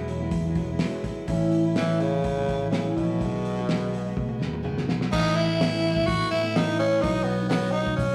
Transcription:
Already playing: E1
0.08 F#3 G#3 B3 E4, open hi-hat
0.19 F#3 G#3 B3 E4
0.31 E2, kick, open hi-hat
0.45 F#3 G#3 B3 E4
0.55 E1 F#3 G#3 B3 E4, kick, open hi-hat
0.71 F#3 G#3 B3 E4
0.79 E2 B2 F#3 G#3, snare, open hi-hat
0.83 B3 E4
1.04 G#1 F#3 G#3 B3 E4, kick, open hi-hat
1.27 A1 A2 E3 A3 C#4 E4, kick, open hi-hat
1.52 open hi-hat
1.64 A3 C#4 E4
1.76 A2 E3 A3 C#4 E4, snare, open hi-hat
1.99 C#3 E3 A3 C#4 E4, open hi-hat
2.13 A3 C#4 E4
2.24 A1, kick, open hi-hat
2.37 A3 C#4 E4
2.48 A1 E3 A3 C#4, kick, open hi-hat
2.52 E4
2.63 A3 C#4 E4
2.70 C#3, snare, open hi-hat
2.75 A2 E3 A3 C#4 E4
2.96 A#1 B2 E3, kick, open hi-hat
3.00 A3 C#4 E4
3.20 B1 B2 D#3 G#3 B3, kick, open hi-hat
3.24 F#4
3.45 open hi-hat
3.59 G#3 B3 F#4
3.69 B2 D#3 G#3 B3 F#4, snare, open hi-hat
3.94 D#3 G#3 B3 F#4, open hi-hat
4.06 G#3 B3 F#4
4.17 B2, kick, high tom
4.29 G#3 B3 F#4, high tom
4.39 D#2 D#3 G#3 B3 F#4, snare
4.53 mid tom
4.63 C#2 B2 D#3 G#3 B3 F#4, mid tom
4.78 snare
4.86 B1 D#3 G#3 B3 F#4, snare
5.01 snare
5.10 A1 A2 E3 A3 B3 D#4 E4, kick, crash
5.37 E4
5.46 A3 B3 E4
5.59 A2 E3 A3 B3 E4, snare, open hi-hat
5.83 E3 A3 B3 E4, snare
5.96 A1 A3 B3 E4, kick
6.06 A1 F#4, kick, open hi-hat
6.19 A3 B3 E4
6.31 A2 E3 A3 B3 E4
6.43 A3 B3 E4
6.55 A2 E3 A3 B3 D#4 E4, snare, open hi-hat
6.79 E3 A3 B3 C#4 E4
7.01 B1 B3 D#4 F#4 C#5, kick, open hi-hat
7.24 B3
7.38 D#4 F#4 C#5
7.49 B3 D#4 F#4 C#5, snare, open hi-hat
7.72 B3 D#4
7.76 D#4 F#4 C#5
7.86 B1 D#4 F#4 C#5, kick
7.97 B1 C#4, kick, open hi-hat
8.10 F#4 C#5

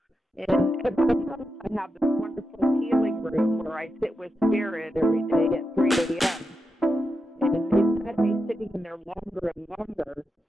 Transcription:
0.52 C4 D4 E4
0.98 C4 D4 E4
2.02 C4 D4 E4
2.62 C4 D4 E4
2.92 A3 C4 E4
3.37 A3 C4 E4
4.42 A3 C4 E4
5.02 A3 C4 E4
5.32 C4 D4 E4
5.78 C4 D4 E4
5.92 snare
6.22 snare
6.82 C4 D4 E4
7.42 C4 D4 E4
7.72 G#3 B3 E4
8.18 G#3 B3 E4

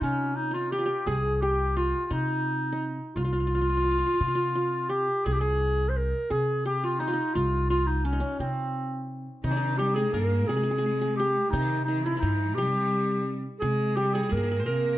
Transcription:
Already playing: D#4 F4
0.01 C3 C#4
0.36 D#4
0.51 D#4 F4
0.71 G4
0.78 F4
0.86 G4
1.06 C2 G#4
1.35 G#4
1.41 G4
1.76 F4
2.05 F4
2.10 C3 D#4
2.72 D#4
3.16 C2 F4
3.24 F4
3.33 F4
3.40 F4
3.47 F4
3.55 F4
3.61 F4
3.69 F4
3.77 F4
3.84 F4
3.91 F4
3.98 F4
4.06 F4
4.14 F4
4.21 C3 F4
4.28 F4
4.35 F4
4.55 F4
4.89 G4
5.25 C2 G#4
5.33 G4
5.40 G#4
5.89 C5
5.96 A#4
6.30 C3 G#4
6.65 G4
6.83 F4
6.99 D#4
7.07 F4
7.13 D#4
7.34 C2 F4
7.69 F4
7.86 D#4
8.05 C#4
8.13 D#4
8.20 C#4
8.39 C3 C4
9.43 C3 D#3 D#4
9.51 D4
9.57 D#4
9.77 G3 G4
9.95 G#3 G#4
10.13 G2 A#3 A#4
10.47 C3 G#3 G#4
10.57 G#4
10.63 G#4
10.71 G#4
10.78 G#4
10.86 G#4
11.01 G#4
11.16 G4
11.50 C3 D#3 D#4
11.85 D#3 D#4
12.03 E3 E4
12.17 D#4 E4
12.22 G2 D#4
12.55 C3 G3 G4
13.60 C3 G#3 G#4
13.96 G3 G4
14.14 G#4
14.23 G#4
14.29 G2 A#3 G#4 A#4
14.37 G#4
14.44 G#4
14.51 G#4
14.60 C5
14.65 C3 A#3 A#4

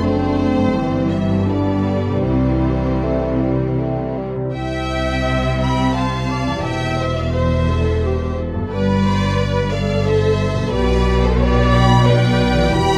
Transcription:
Already playing: F#2 A3 D4 A4
0.01 F#1 F#2 A3 C4 D4 C5
0.56 G2
0.60 C4
0.65 E4
0.69 G2 C4 G4
0.73 G1 E3 G3 C4 E4
1.09 E4 E5
1.31 G2
1.35 B3
1.39 D4
1.44 G3 B3 D4 G4
1.48 D3 B3 D5
2.06 C3
2.11 C4
2.15 E4
2.20 C3 C4 G4
2.24 C2 E3 C4 E4 C5
3.03 A3
3.41 G3
3.79 A3
4.17 G3
4.36 C3
4.40 C4
4.45 E4
4.50 G4 G5
4.54 C2 C3 E5
5.60 G5 B5
5.95 C5 F5 A5
6.31 D5
6.47 E2
6.52 C4
6.56 G4
6.65 E1 E2 E5 G5
6.99 C5 E5
7.17 D5 F5
7.33 C5 E5
7.69 A4
8.05 G4
8.39 A4
8.54 G2
8.59 B3
8.63 D4
8.67 G4 B4 D5
8.72 G1 G2 B4
9.07 C5
9.40 B4
9.71 A4 D5 F5
10.06 C5 E5
10.54 B2
10.58 B3
10.63 D4
10.67 G4
10.72 B1 B2 G4 B4 D5
11.22 A4 C5
11.40 G4 B4 D5
11.74 G5 B5
12.06 B4 D5 G5
12.54 E3
12.59 B3
12.63 E4
12.68 G4 G5
12.72 E1 E2 G4 B5

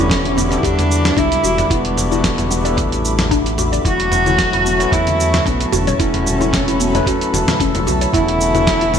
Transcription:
Already playing: E1 D3 G3 B3 C#4 D4 A4 E5 B5 D6
0.00 E4 F#4
0.10 A4, kick, snare, closed hi-hat, shaker
0.24 E4, closed hi-hat
0.37 B3, mid tom, shaker
0.49 G3 B3 D4 E4 A4 D5, closed hi-hat, shaker
0.58 E4
0.63 E2 D4 G4, kick, closed hi-hat, shaker
0.79 closed hi-hat, mid tom, shaker
0.91 shaker
1.05 snare, closed hi-hat, shaker
1.17 B1 D4 E4, kick, closed hi-hat, mid tom, shaker
1.32 closed hi-hat, shaker
1.44 E1 F#4, shaker
1.58 D5, closed hi-hat, mid tom, shaker
1.69 E1 G3 B3 D4 E4 F#4, kick, closed hi-hat, shaker
1.85 closed hi-hat
1.98 mid tom, shaker
2.11 G3 B3 D4 E4 F#4, shaker
2.24 A4, kick, snare, closed hi-hat, shaker
2.38 E4, closed hi-hat, mid tom, shaker
2.50 B3, shaker
2.63 G3 B3 D4 E4 D5, closed hi-hat, shaker
2.67 A4
2.77 A1 G4, kick, closed hi-hat, mid tom, shaker
2.92 closed hi-hat, shaker
3.05 shaker
3.19 snare, closed hi-hat, mid tom, shaker
3.31 D4, kick, closed hi-hat, shaker
3.46 closed hi-hat, shaker
3.58 F#4, mid tom, shaker
3.72 D5, closed hi-hat, shaker
3.84 E1 F#3 A3 C#4 E4 F#4 A4 A5 C#6, kick, closed hi-hat, shaker
4.00 closed hi-hat
4.12 mid tom, shaker
4.25 F#3 A3 C#4 E4 F#4, muted conga, high conga, shaker
4.38 A4, kick, snare, closed hi-hat, shaker
4.53 E4, closed hi-hat, mid tom
4.65 B3, shaker
4.78 F#3 A3 C#4 E4 B4 C#5, closed hi-hat, shaker
4.92 E2 E4 F#4, kick, closed hi-hat, mid tom, shaker
5.07 closed hi-hat, muted conga, high conga, shaker
5.20 shaker
5.34 snare, closed hi-hat, mid tom, high conga, shaker
5.46 B1 B3 C#4, kick, closed hi-hat, shaker
5.61 closed hi-hat, shaker
5.72 E1 C#4 F#4, mid tom, high conga, shaker
5.87 C#5, closed hi-hat, low conga, shaker
5.99 E1 F#3 A3 C#4 E4 F#4 B5, kick, closed hi-hat, shaker
6.14 closed hi-hat, mid tom
6.26 low conga, shaker
6.39 F#3 A3 C#4 E4 F#4, muted conga, high conga, shaker
6.53 A4, kick, snare, closed hi-hat, mid tom, low conga, shaker
6.68 E4, closed hi-hat, shaker
6.80 B3, shaker
6.92 F#3 A3 C#4 E4 C#5, closed hi-hat, mid tom, shaker
6.96 B4
7.06 F#4, kick, closed hi-hat, shaker
7.21 closed hi-hat, shaker
7.33 E1, mid tom, muted conga, shaker
7.48 snare, closed hi-hat, high conga, low conga, shaker
7.60 E1 C#4, kick, closed hi-hat, shaker
7.75 closed hi-hat, mid tom, muted conga, high conga, shaker
7.87 B1 F#4, muted conga, high conga, shaker
8.01 C#5, closed hi-hat, muted conga, shaker
8.13 E1 D3 A3 B3 C#4 E4 F#4 B4, kick, closed hi-hat, mid tom, shaker
8.28 closed hi-hat
8.41 shaker
8.54 D3 A3 B3 C#4 E4 F#4, mid tom, muted conga, high conga, shaker
8.67 A4, kick, snare, closed hi-hat, shaker
8.81 E4, closed hi-hat
8.94 B3, mid tom, shaker

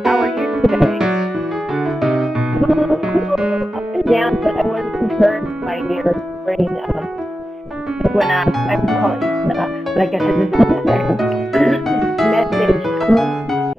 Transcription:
0.05 B3 F#4 B4
0.20 E4
0.37 A3 D4
0.53 C#4
0.69 G#3 D4
0.84 E4
1.00 F#3 F#4 D5
1.34 E3
1.51 G#4
1.69 D3 F#4
1.85 E4
2.01 C3 D#4 D#5
2.35 B2
2.53 D#3
2.70 E3
3.03 F#3 D#5
3.38 G#3
3.73 A3
4.07 E3 E4 B4
4.25 F#4
4.42 G#4
4.60 A4
4.77 G#4
4.93 F#4
5.10 E4
5.27 D4
5.46 C#4
5.62 B3
5.80 C#4
5.96 D4
6.14 E4
6.67 F#4
6.84 G#4
7.02 F#4
7.18 E4
7.71 D4
7.87 C#4
8.04 B3
8.21 C#3 C#4 A5
8.54 B2 G#5
8.72 E4
8.88 A2 D4 F#5
9.04 C#4
9.21 E3 E5
9.54 D5
9.86 C#5
10.20 D#3 D#4 B4
10.53 C#3 F#4 A4
10.69 B4
10.87 B2 G#4 C#5
11.19 A2 F#4 D#5
11.53 C#3 E5
11.70 E4
11.86 D#3 D#4 F#5
12.02 F#4
12.18 E3 G#4 E5
12.52 F#3 D5
12.68 C#5
12.84 E3 B4
13.00 E5
13.17 D3 G#5
13.49 C#3 F#5

